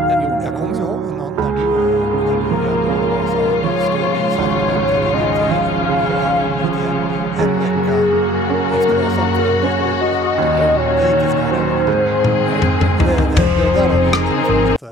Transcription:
Already playing: grand piano D#2 A#2 D#3 F#3, soft synth lead F5
0.62 grand piano F#3
1.37 string section C#2 C#3 A#3 F4, grand piano C#2, soft synth lead G#4
1.76 grand piano G#2
2.13 grand piano C#3
2.51 grand piano F3, soft synth lead A#4
2.88 grand piano C#3
3.63 grand piano F3, soft synth lead C#5
4.38 grand piano G#1, string section C#4, soft synth lead C#5
4.76 grand piano G#2
5.13 grand piano C#3, soft synth lead D#5
5.50 grand piano F3, soft synth lead F5
5.89 grand piano C#3
6.64 grand piano F3
7.38 string section F#2 A#3 F#4, grand piano F#2, soft synth lead G#4
7.75 grand piano C#3
8.13 grand piano A#3
8.50 grand piano C#4, soft synth lead A#4
8.88 grand piano A#3
9.63 grand piano C#4, soft synth lead C#5
10.01 soft synth lead D#5
10.38 grand piano D#2, string section D#2 D#3 C#4
10.75 grand piano A#2, soft synth lead C#5
11.13 grand piano D#3
11.51 grand piano F#3, soft synth lead C5
11.87 grand piano G#2, string section G#2 C4 G#4, high tom
12.24 grand piano D#3, mid tom
12.62 grand piano C4, mid tom
12.81 mid tom
13.00 grand piano D#4, floor tom
13.18 floor tom
13.36 fingered electric bass F1, steel-string acoustic guitar F3 C5, string section F3 C4 D#4 G#4, grand piano F3, soft synth lead C5, kick, floor tom, crash
13.56 steel-string acoustic guitar D#4
13.74 grand piano C4, steel-string acoustic guitar F4
13.92 fingered electric bass F1, steel-string acoustic guitar C5
14.11 steel-string acoustic guitar F4, grand piano G#4, soft synth lead A#4, cross-stick
14.30 steel-string acoustic guitar D#4
14.49 fingered electric bass G#1, grand piano C4, steel-string acoustic guitar F4
14.67 steel-string acoustic guitar D#4

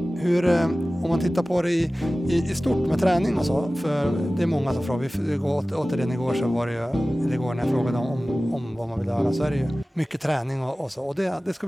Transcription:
Already playing: fm electric piano F3 A#3 C4 D#4 G4
0.45 fretless electric bass F2, fm electric piano F3 A#3 C4 D#4 G4
1.11 fretless electric bass D#2, fm electric piano F3 A#3 C4 D#4 G4
1.56 muted fretless electric bass stroke
1.80 fretless electric bass C2
2.00 fm electric piano F3 A#3 C4 D#4 G4
2.25 fretless electric bass F1
2.68 fm electric piano F3 A#3 C4 D#4 G4
2.90 fretless electric bass F2
3.14 fretless electric bass D2
3.35 fretless electric bass G1, fm electric piano F3 A#3 C4 D4 A4
4.03 fretless electric bass G2, fm electric piano F3 A#3 C4 D4 A4
4.69 fretless electric bass F2, fm electric piano F3 A#3 C4 D4 A4
5.14 fretless electric bass G2
5.82 fm electric piano F3 A#3 C4 D4 A4
6.28 fm electric piano F3 A#3 C4 D4 G4
6.93 fretless electric bass C2, fm electric piano E3 A#3 C4 D4 G4
7.62 fretless electric bass C3, fm electric piano E3 A#3 C4 D4 G4
8.27 fretless electric bass A#2, fm electric piano E3 A#3 C4 D4 G4
8.72 muted fretless electric bass stroke
8.96 fretless electric bass G2
9.17 fm electric piano E3 A#3 C4 D4 G4
9.41 fretless electric bass C2

